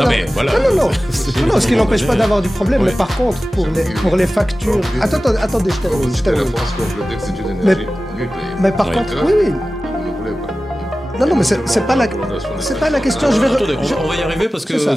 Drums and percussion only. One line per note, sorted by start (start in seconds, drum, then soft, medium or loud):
0.05 kick loud
0.05 closed hi-hat medium
0.27 open hi-hat loud
0.38 closed hi-hat medium
0.49 kick loud
0.49 clap loud
0.49 closed hi-hat medium
0.70 open hi-hat loud
0.81 closed hi-hat medium
0.92 kick loud
0.92 closed hi-hat medium
1.14 kick medium
1.14 open hi-hat loud
1.25 closed hi-hat medium
1.36 kick loud
1.36 clap loud
1.36 closed hi-hat medium
1.57 open hi-hat loud
1.68 closed hi-hat medium
1.79 kick loud
1.79 closed hi-hat medium
2.01 open hi-hat loud
2.12 closed hi-hat medium
2.23 kick loud
2.23 clap loud
2.23 closed hi-hat medium
2.44 open hi-hat medium
2.55 closed hi-hat medium
2.66 kick loud
2.66 closed hi-hat medium
2.88 open hi-hat loud
2.99 closed hi-hat medium
3.10 kick loud
3.10 clap loud
3.10 closed hi-hat medium
3.31 open hi-hat loud
3.42 closed hi-hat medium
3.53 kick loud
3.53 closed hi-hat medium
3.75 open hi-hat loud
3.86 closed hi-hat medium
3.97 kick loud
3.97 clap loud
3.97 closed hi-hat medium
4.18 open hi-hat loud
4.29 closed hi-hat medium
4.40 kick loud
4.40 closed hi-hat medium
4.62 kick medium
4.62 open hi-hat loud
4.73 closed hi-hat medium
4.84 kick loud
4.84 clap loud
4.84 closed hi-hat medium
5.05 open hi-hat loud
5.16 closed hi-hat medium
5.27 kick loud
5.27 closed hi-hat medium
5.38 clap soft
5.49 open hi-hat loud
5.60 closed hi-hat medium
5.70 kick loud
5.70 clap loud
5.70 closed hi-hat medium
5.81 open hi-hat medium
5.92 open hi-hat loud
6.03 closed hi-hat medium
6.14 kick loud
6.14 closed hi-hat medium
6.36 kick medium
6.36 open hi-hat loud
6.46 closed hi-hat medium
6.57 kick loud
6.57 clap loud
6.57 closed hi-hat medium
6.79 open hi-hat loud
6.90 closed hi-hat medium